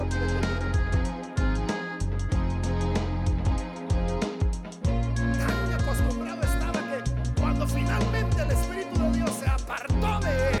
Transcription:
0.00 1.02 F1 loud
0.10 0.85 F3 loud
0.10 0.85 C4 loud
0.10 0.86 D#4 medium
0.10 0.86 G#4 loud
0.10 0.40 C5 medium
0.10 closed hi-hat medium
0.28 closed hi-hat medium
0.42 0.59 A#4 medium
0.42 snare loud
0.42 closed hi-hat medium
0.60 0.72 A#4 medium
0.60 closed hi-hat soft
0.73 1.02 G#4 medium
0.73 kick medium
0.73 closed hi-hat medium
0.91 1.21 F3 loud
0.91 1.21 C4 medium
0.91 1.21 D#4 medium
0.91 1.21 G#4 loud
0.91 kick loud
0.91 closed hi-hat medium
1.05 closed hi-hat medium
1.23 closed hi-hat soft
1.36 1.62 G#1 medium
1.36 2.11 F3 loud
1.36 2.11 C4 medium
1.36 2.12 D#4 loud
1.36 1.54 F4 medium
1.36 2.12 G#4 loud
1.36 kick medium
1.36 closed hi-hat medium
1.55 closed hi-hat medium
1.69 1.97 G#4 medium
1.69 snare loud
1.69 closed hi-hat loud
2.00 2.25 F#1 medium
2.00 closed hi-hat medium
2.19 closed hi-hat medium
2.30 3.54 F1 loud
2.30 2.61 F3 medium
2.30 2.61 C4 medium
2.30 2.61 D#4 medium
2.30 2.61 G#4 loud
2.30 kick loud
2.30 closed hi-hat medium
2.50 closed hi-hat soft
2.63 3.37 F3 loud
2.63 3.38 C4 medium
2.63 3.38 D#4 loud
2.63 3.38 G#4 loud
2.63 snare soft
2.63 closed hi-hat medium
2.81 closed hi-hat medium
2.95 snare loud
2.95 closed hi-hat medium
3.26 kick medium
3.26 closed hi-hat medium
3.44 3.73 F3 loud
3.44 3.74 C4 medium
3.44 3.74 D#4 medium
3.44 3.74 G#4 loud
3.44 kick loud
3.44 closed hi-hat medium
3.58 closed hi-hat medium
3.76 closed hi-hat soft
3.88 4.15 F1 medium
3.88 4.48 F3 loud
3.88 4.48 C4 medium
3.88 4.49 D#4 medium
3.88 4.49 G#4 loud
3.88 kick loud
3.88 closed hi-hat medium
4.08 closed hi-hat medium
4.22 snare loud
4.22 closed hi-hat loud
4.40 kick loud
4.40 closed hi-hat soft
4.53 closed hi-hat medium
4.72 closed hi-hat medium
4.83 6.07 A#1 loud
4.83 5.13 A#2 loud
4.83 5.14 A#3 medium
4.83 5.14 C#4 medium
4.83 5.14 F4 loud
4.83 kick loud
4.83 closed hi-hat medium
5.03 closed hi-hat soft
5.15 5.90 A#2 loud
5.15 5.91 A#3 medium
5.15 5.91 C#4 loud
5.15 5.91 F4 loud
5.15 5.44 C#5 medium
5.15 closed hi-hat medium
5.34 closed hi-hat medium
5.48 5.65 A#4 medium
5.48 snare loud
5.48 closed hi-hat medium
5.66 5.78 A#4 medium
5.66 closed hi-hat soft
5.79 6.08 G#4 medium
5.79 kick medium
5.79 closed hi-hat medium
5.98 6.27 A#2 medium
5.98 6.27 A#3 medium
5.98 6.27 C#4 medium
5.98 6.27 F4 loud
5.98 kick loud
5.98 closed hi-hat medium
6.10 closed hi-hat medium
6.29 closed hi-hat soft
6.42 6.67 G#1 medium
6.42 7.16 A#2 loud
6.42 7.17 A#3 medium
6.42 7.17 C#4 medium
6.42 6.59 F4 medium
6.42 7.17 F4 loud
6.42 kick medium
6.42 closed hi-hat medium
6.61 closed hi-hat medium
6.74 7.03 G#4 medium
6.74 snare loud
6.74 closed hi-hat loud
7.06 7.30 B1 medium
7.06 closed hi-hat medium
7.25 closed hi-hat medium
7.36 8.60 A#1 loud
7.36 7.66 A#2 loud
7.36 7.66 A#3 medium
7.36 7.67 C#4 medium
7.36 7.67 F4 loud
7.36 kick loud
7.36 closed hi-hat medium
7.55 closed hi-hat soft
7.68 8.43 A#2 loud
7.68 8.43 A#3 medium
7.68 8.43 C#4 medium
7.68 8.44 F4 loud
7.68 closed hi-hat medium
7.86 closed hi-hat medium
8.01 snare loud
8.01 closed hi-hat loud
8.19 closed hi-hat soft
8.32 kick medium
8.32 closed hi-hat medium
8.49 8.78 A#2 medium
8.49 8.79 A#3 medium
8.49 8.79 C#4 medium
8.49 8.79 F4 loud
8.49 kick loud
8.49 closed hi-hat medium
8.63 closed hi-hat medium
8.81 closed hi-hat soft
8.94 9.20 A#1 medium
8.94 9.54 A#2 loud
8.94 9.54 A#3 medium
8.94 9.54 C#4 medium
8.94 9.54 F4 loud
8.94 kick medium
8.94 closed hi-hat medium
9.13 closed hi-hat medium
9.27 snare loud
9.27 closed hi-hat loud
9.47 kick medium
9.58 closed hi-hat medium
9.77 closed hi-hat medium
9.89 10.58 F1 loud
9.89 10.19 F3 loud
9.89 10.19 C4 medium
9.89 10.19 D#4 medium
9.89 10.20 G#4 loud
9.89 kick loud
9.89 closed hi-hat medium
10.08 closed hi-hat soft
10.21 10.58 F3 loud
10.21 10.58 C4 loud
10.21 10.58 D#4 medium
10.21 10.58 G#4 loud
10.21 10.50 C5 medium
10.21 closed hi-hat medium
10.39 closed hi-hat medium
10.52 10.58 A#4 medium
10.52 snare loud
10.52 closed hi-hat loud

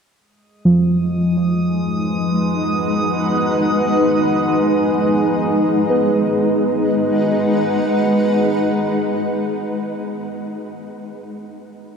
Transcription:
0.17 5.89 G#3 medium
0.17 5.90 G#3 medium
0.17 5.91 D#6 medium
0.61 5.90 D#4 medium
0.65 4.56 F3 medium
1.06 5.90 B4 medium
1.42 5.90 F#5 medium
5.90 9.62 G#3 medium
5.90 9.52 G#3 medium
5.90 10.20 B4 soft
6.06 9.53 D#4 medium
6.20 9.52 B4 medium
6.34 9.52 F#5 medium

